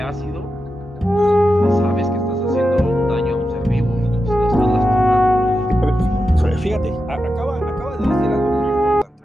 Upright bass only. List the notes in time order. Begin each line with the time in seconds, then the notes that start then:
Already playing: C#2
1.01 F#2
2.78 C#2
3.65 A#1
4.53 G#1
5.71 A#1
5.99 G1
6.28 D#2
7.77 muted upright bass stroke
8.04 C#2